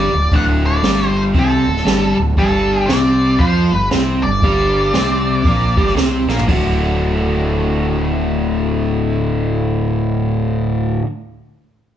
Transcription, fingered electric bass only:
Already playing: G1
0.13 D1
0.31 D1
0.83 G1
1.35 C2
1.67 D1
1.86 G1
2.17 D1
2.37 G1
2.89 C2
3.40 F2
3.72 G1
3.92 C2
4.23 G1
4.42 G1
4.95 C2
5.45 A#1
5.77 G1
5.97 C2
6.28 A#1
6.48 D1

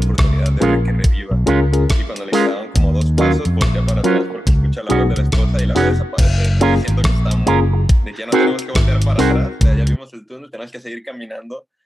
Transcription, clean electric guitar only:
0.61 G#3 C#4 F4
0.88 muted clean electric guitar stroke
1.47 G#3 C#4 F4
2.33 G#3 C#4 F4
3.19 F#3 C#4 F4
4.04 F#3 C#4 F4
4.30 muted clean electric guitar stroke
4.89 B3 C#4 F#4
5.75 B3 C#4 F#4
6.61 C#4 F4 A#4
7.46 C#4 F4 A#4
7.73 muted clean electric guitar stroke
8.33 C4 F#4 G#4
9.18 C4 F#4 G#4

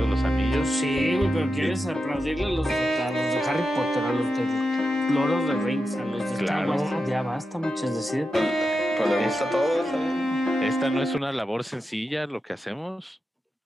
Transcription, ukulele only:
Already playing: D#4 G4 A#4 C5
0.25 D#4 G4 C5
0.52 D#4 G4 A#4 C5
0.97 D#4 G4 C5
1.23 D#4 G4 A#4 C5
1.94 D#4 G4 A#4 C5
2.39 D#4 G4 C5
2.64 D#4 G4 A#4 C5
3.10 D#4 G4 C5
3.35 G4 A#4 C5
3.82 G4 C5
4.08 D#4 G4 A#4 C5
4.78 D#4 G4 A#4 C5
5.23 D#4 G4 C5
5.50 D#4 G4 G#4 C5
5.93 D#4 G4 C5
6.20 D#4 G4 C5
6.64 D#4 G4 C5
6.90 D#4 G4 C5
7.63 D#4 G4 C5
8.08 D#4 G4 C5
8.33 D#4 F4 G#4 C5
8.79 D#4 F4 C5
9.02 F4 G#4 C5
9.49 F4 C5
9.75 D#4 F4 G#4 C5
10.45 D#4 F4 G#4 C5
10.91 D#4 F4 C5

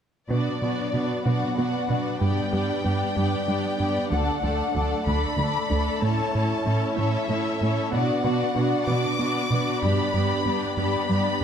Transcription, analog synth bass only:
0.30 B2
0.62 B2
0.94 B2
1.26 B2
1.58 B3
1.90 B2
2.21 G2
2.53 G2
2.85 G2
3.17 G2
3.48 G3
3.80 G2
4.12 D2
4.44 D2
4.76 D2
5.07 D2
5.39 D3
5.71 D2
6.02 A2
6.35 A2
6.67 A2
6.99 A2
7.30 A3
7.61 A2
7.93 B2
8.24 B2
8.56 B2
8.87 B2
9.19 B3
9.50 B2
9.82 G2
10.14 G2
10.46 G2
10.77 G2
11.09 G3

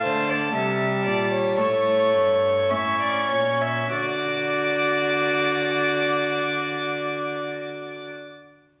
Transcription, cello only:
0.05 D3
0.55 C3
1.06 A#2
1.59 A2
2.14 G2
2.71 A2
3.31 A#2
3.93 D3

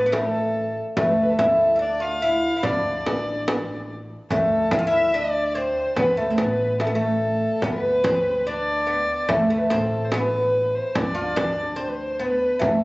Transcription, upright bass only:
Already playing: A1
0.97 D2
2.64 D2
3.06 A1
4.30 D2
5.97 D2
6.38 A1
7.63 D2
9.29 D2
9.71 A1
10.95 D2
12.61 D2

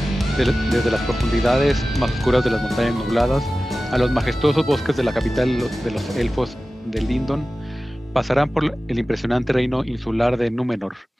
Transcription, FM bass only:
Already playing: G1
0.21 D2
0.46 D2
0.72 D2
0.96 G1
1.21 A1
1.45 A1
1.71 E1
1.96 F1
2.21 F#1
2.46 F#1
2.71 F#1
2.96 E1
3.20 F#1
3.45 F#2
3.70 E1
3.96 G1
4.21 A1
4.45 A2
4.71 E2
4.96 A1
5.21 A2
5.46 A1
5.72 A1
5.97 G2
6.21 A1
6.97 A1

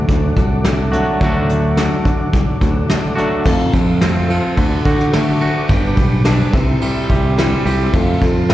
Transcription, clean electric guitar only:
Already playing: D3 F#3 A3 D4 F#4
0.92 D3 F#3 A3 D4 F#4
1.20 D3 F#3 A3 D4 F#4
3.15 D3 F#3 A3 D4 F#4
3.45 F2
4.01 C4
4.30 F3
4.57 D3
4.86 F#4
5.14 A3
5.42 F#4
5.70 G2
6.26 D4
6.54 C3
6.82 G3
7.09 G4
7.38 G3
7.66 G4
7.94 F2
8.49 C4

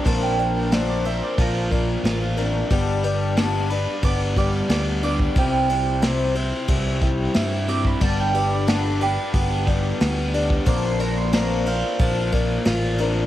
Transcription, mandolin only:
0.06 A5
0.22 G5
0.39 A5
0.56 G5
0.74 E5
0.90 D5
1.06 E5
1.24 D5
1.40 F4 A#4
4.05 D6
4.38 D6
4.71 D6
5.04 D6
5.38 G5
7.69 D6
7.87 B5
8.04 A5
8.20 G5
8.36 E5
8.53 D5
8.69 B4
8.86 A4
9.02 D4 G4
10.69 D6
10.85 C6
11.01 A#5
11.17 C6
11.33 A#5
11.67 F5

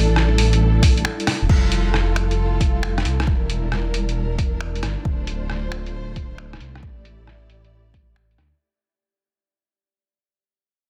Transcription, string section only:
Already playing: G3 D4 E4 A4
1.50 G3 E4 F4 A4
3.27 D4 A#4
5.06 A3 F4 C5
6.83 E4 G4 D5

